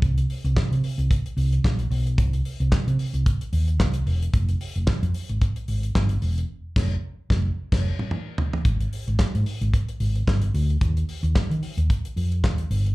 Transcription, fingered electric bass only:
0.02 C2
0.44 C2
0.71 C3
0.98 C2
1.37 C2
1.64 A#1
1.90 B1
2.18 C2
2.60 C2
2.87 C3
3.13 C2
3.53 D#2
3.80 C2
4.06 E1
4.34 F1
4.76 F1
5.03 F2
5.29 G#1
5.68 G#1
5.95 G1
6.22 E1
6.76 F1
7.30 F1
7.72 F1
8.65 G#1
9.07 G#1
9.35 G#2
9.61 G#1
10.00 G#1
10.27 G1
10.54 D2
10.81 D#2
11.23 D#2
11.36 muted fingered electric bass stroke
11.50 D#3
11.77 D#2
12.16 F2
12.44 D#2
12.70 G1

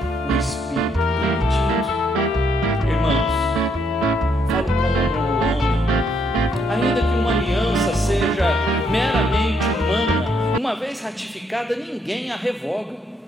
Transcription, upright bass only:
0.01 D2
0.30 C2
0.47 D2
0.76 D#2
0.94 E2
1.41 C2
1.69 D2
1.87 E2
2.34 C2
2.63 G#1
2.81 A1
3.27 C#2
3.56 D2
3.74 E2
4.03 A1
4.21 C#2
4.50 E1
4.67 F1
5.14 A1
5.42 G1
5.60 A1
6.07 C2
6.35 A1
6.53 A#1
7.01 D2
7.28 C2
7.46 A#1
7.93 G#1
8.22 D2
8.39 D#2
8.86 A#1
9.14 C2
9.33 D2
9.80 D#2
10.08 F2
10.26 A1

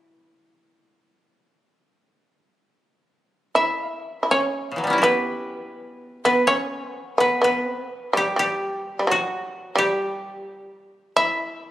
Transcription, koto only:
Already playing: E4 F#4
3.56 E5
4.31 C#5
4.72 C#3
4.76 E3 F#3
4.84 G3 B3
4.90 C#4 E4
4.98 F#4 G4
5.03 B4
6.25 B4
6.47 C#5
6.90 B4
7.20 B4
7.44 B4
8.17 G4
8.39 G4
9.11 F#4
9.78 G4
11.17 E5

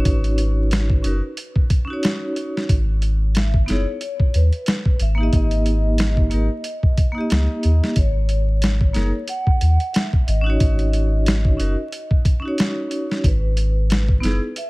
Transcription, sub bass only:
0.06 G#1
1.04 F#1
2.69 G#1
3.69 F#1
4.35 D#2
5.00 G#1
5.33 G#1
6.32 G#1
7.31 C#2
7.64 D#2
7.97 G#1
8.95 F#1
9.61 D#2
10.28 G#1
10.61 G#1
11.59 F#1
13.24 G#1
14.22 F#1

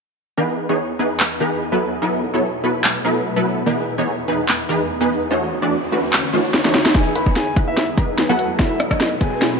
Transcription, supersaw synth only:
0.37 E3 B3 D#4 G#4 B4
0.69 E3 B3 D#4 G#4 C#5
0.99 E3 B3 D#4 G#4 B4
1.40 E3 B3 D#4 G#4 B4
1.72 F#3 B3 E4 A4 B4
2.02 F#3 B3 E4 A4 B4
2.34 F#3 B3 E4 A4 C#5
2.64 F#3 B3 E4 A4 B4
3.05 F#3 B3 E4 A4 B4
3.36 F#3 B3 E4 A4 B4
3.66 E3 B3 D#4 G#4 B4
3.98 E3 B3 D#4 G#4 C#5
4.28 E3 B3 D#4 G#4 B4
4.69 E3 B3 D#4 G#4 B4
5.01 E3 B3 D#4 G#4 B4
5.31 E3 A3 D4 F#4 C#5
5.62 E3 A3 D4 F#4 D5
5.92 E3 A3 D4 F#4 B4
6.33 E3 A3 D4 F#4 C#5
6.65 E3 A3 D4 F#4 C#5
6.95 E3 B3 D#4 G#4 B4
7.27 E3 B3 D#4 G#4 C#5
7.57 E3 B3 D#4 G#4 B4
7.98 E3 B3 D#4 G#4 B4
8.29 F#3 B3 E4 A4 B4
8.59 F#3 B3 E4 A4 B4
8.91 F#3 B3 E4 A4 C#5
9.21 F#3 B3 E4 A4 B4

